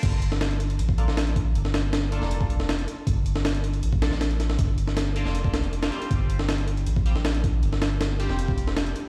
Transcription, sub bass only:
\new Staff \with { instrumentName = "Sub bass" } { \clef bass \time 4/4 \key g \minor \tempo 4 = 158 g,,2 a,,2 | g,,4.~ g,,16 f,,4.~ f,,16 r8 | g,,2 a,,2 | g,,4.~ g,,16 f,,4.~ f,,16 r8 |
g,,2 a,,2 | g,,4.~ g,,16 f,,4.~ f,,16 r8 | }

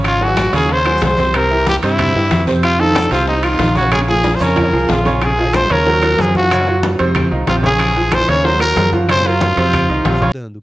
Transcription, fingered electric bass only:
\new Staff \with { instrumentName = "Fingered electric bass" } { \clef bass \time 4/4 \key bes \minor \tempo 4 = 186 aes,,4. ees,4. c,4~ | c,4. g,4 g,8 f,4~ | f,4. c,4. bes,,4~ | bes,,4. f,4 c,8 bes,,4~ |
bes,,4. ees,4. ges,4~ | ges,4. f,4 c,8 bes,,4~ | bes,,4. ees,4. ges,4~ | ges,4. f,4 c,8 bes,,4 | }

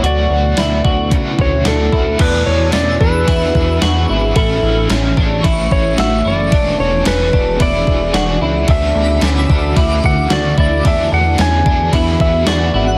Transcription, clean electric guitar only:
\new Staff \with { instrumentName = "Clean electric guitar" } { \time 4/4 \key e \mixolydian \tempo 4 = 111 fis'4 e'8 fis'8 cis4 d'8 e'8 | d'4 cis'8 d'8 e'4 fis'8 e'8 | e'4 cis'8 d'8 e'4 fis'8 e'8 | d'4 cis'8 d'8 e'4 fis'8 e'8 |
d'4 cis'8 d'8 e'4 fis'8 e'8 | d'4 cis'8 d'8 e'4 fis'8 e'8 | }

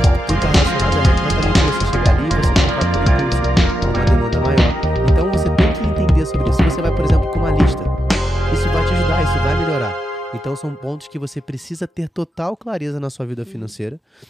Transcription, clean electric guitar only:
\new Staff \with { instrumentName = "Clean electric guitar" } { \time 4/4 \key f \dorian \tempo 4 = 119 r8 <f aes c' f'>8. <f aes c' f'>8. <f aes c' f'>4 <f aes c' f'>8. <f bes d' f'>16~ | <f bes d' f'>16 r16 <f bes d' f'>8. <f bes d' f'>8. <f bes d' f'>4 <f bes d' f'>8. <g bes ees' g'>16~ | <g bes ees' g'>16 r2. r8. | r1 |
r1 | r1 | }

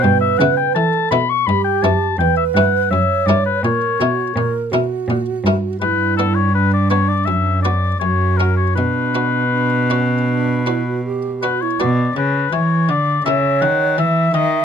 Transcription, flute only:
\new Staff \with { instrumentName = "Flute" } { \time 4/4 \key b \minor \tempo 4 = 83 b'4 a'8 r8 g'4 b'4 | cis''4 ais'8 fis'8 ais'8 fis'4. | e'4 d'4. r8 fis'4 | d'4 d'8 cis'8 d'8 e'16 fis'16 g'8 fis'16 e'16 |
r2 cis''4 e''4 | }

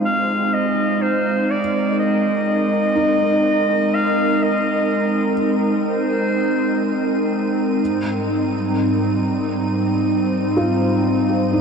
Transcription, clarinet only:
\new Staff \with { instrumentName = "Clarinet" } { \time 4/4 \key aes \major \tempo 4 = 62 f''8 ees''8 c''8 d''8 ees''2 | f''8 ees''4 r8 c''4. r8 | r1 | }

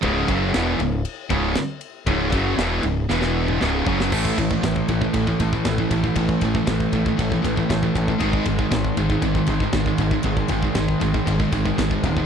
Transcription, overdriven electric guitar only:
\new Staff \with { instrumentName = "Overdriven electric guitar" } { \clef bass \time 4/4 \key a \lydian \tempo 4 = 118 <cis, gis, cis>8 <fis, cis fis>8 <e, b, e>8 <cis, gis,>8 r8 <cis, gis, cis>8 r4 | <cis, gis, cis>8 <fis, cis fis>8 <e, b, e>8 <cis, gis,>8 <e, b, e>4 <cis, gis, cis>8 <fis, cis fis>8 | <a, e a>8 <a, e a>8 <a, e a>8 <a, e a>8 <a, e a>8 <a, e a>8 <a, e a>8 <a, e a>8 | <a, e a>8 <a, e a>8 <a, e a>8 <a, e a>8 <a, e a>8 <a, e a>8 <a, e a>8 <a, e a>8 |
<gis, dis gis>8 <gis, dis gis>8 <gis, dis gis>8 <gis, dis gis>8 <gis, dis gis>8 <gis, dis gis>8 <gis, dis gis>8 <gis, dis gis>8 | <gis, dis gis>8 <gis, dis gis>8 <gis, dis gis>8 <gis, dis gis>8 <gis, dis gis>8 <gis, dis gis>8 <gis, dis gis>8 <gis, dis gis>8 | }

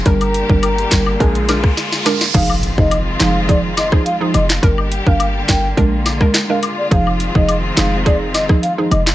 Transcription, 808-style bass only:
\new Staff \with { instrumentName = "808-style bass" } { \clef bass \time 4/4 \key f \dorian \tempo 4 = 105 g,,8. g,,8. g,,8 bes,,4 r4 | f,,8. f,,8. f,,4. r8 f,,8 | g,,8. g,,8. g,,8 bes,,4 r4 | f,,8. f,,8. f,,4. r8 f,,8 | }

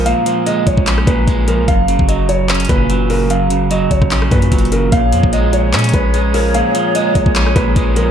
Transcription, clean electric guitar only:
\new Staff \with { instrumentName = "Clean electric guitar" } { \clef bass \time 4/4 \key bes \phrygian \tempo 4 = 148 <bes, f aes des'>8 f8 aes4 des'8 bes,8 aes8 f8 | ges,8 des8 ges4 des'8 bes,8 ges8 des8 | ges,8 des8 ges4 des'8 bes,8 ges8 des8 | bes,8 f8 aes4 des'4 aes8 f8 |
bes,8 f8 aes4 des'8 bes,8 aes8 f8 | }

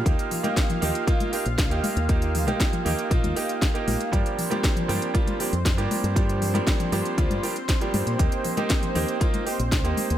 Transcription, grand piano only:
\new Staff \with { instrumentName = "Grand piano" } { \time 4/4 \key ees \lydian \tempo 4 = 118 <bes ees' g'>8. <bes ees' g'>8. <bes ees' g'>8 <bes ees' f'>8 <bes ees' g'>16 r8 <bes ees' g'>8. | <bes ees' g'>8. <bes ees' g'>8. <bes ees' g'>8 <bes ees' f'>8 <bes ees' g'>8. <bes ees' g'>8. | <f g bes d' g'>8. <f g bes d' g'>8. <f g bes d' g'>8 <f g bes d' f'>8 <f g bes d' g'>16 r8 <f g bes d' g'>8. | <f g bes d' g'>8. <f g bes d' g'>8. <f g bes d' g'>8 <f g bes d' f'>8 <f g bes d' g'>16 r8 <f g bes d' g'>8. |
<bes ees' g'>8. <bes ees' g'>8. <bes ees' g'>8 <bes ees' f'>8 <bes ees' g'>16 r8 <bes ees' g'>8. | }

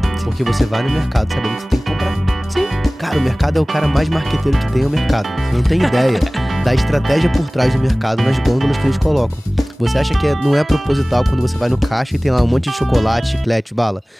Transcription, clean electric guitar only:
\new Staff \with { instrumentName = "Clean electric guitar" } { \time 4/4 \key e \minor \tempo 4 = 107 <g d' fis' b'>8 r16 <g d' fis' d''>16 r16 <g d' fis' b'>16 <g d' fis' b'>16 r8 <g d' fis' b'>16 <g d' fis' b'>8 r16 <g d' fis' b'>16 <g d' fis' b'>8 | <g d' fis' b'>8 <g d' fis' b'>16 <g d' fis' b'>16 r8 <g d' fis' b'>8 r8 <g d' fis' d''>16 <g d' fis' b'>16 r16 <g d' fis' b'>16 <g d' fis' b'>8 | <g c' e' a'>8 r16 <g c' e' b'>16 r16 <g c' e' a'>16 <g c' e' a'>16 r8 <g c' e' a'>16 <g c' e' a'>8 r16 <g c' e' a'>16 <g c' e' a'>8 | <g c' e' a'>8 <g c' e' a'>16 <g c' e' a'>16 r8 <g c' e' a'>8 r8 <g c' e' b'>16 <g c' e' a'>16 r16 <g c' e' a'>16 <g c' e' a'>8 |
r4. a'8 \tuplet 3/2 { g'4 e'8 g'8 a'4~ } | a'4 r4. g'8 e'4 | }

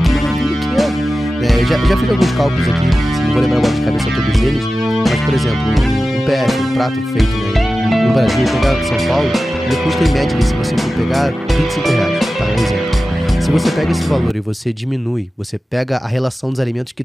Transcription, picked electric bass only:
\new Staff \with { instrumentName = "Picked electric bass" } { \clef bass \time 4/4 \key e \minor \tempo 4 = 84 d,2 b,,4. e,,8 | d,4. c,8 a,4 d,4 | c2 a,4. d,8 | e,8 e,8 r16 e,4 d,8 d,8 e,8 r16 |
e16 r16 e8 r16 b,,8 r8 e,16 e,8 r16 e,8. | }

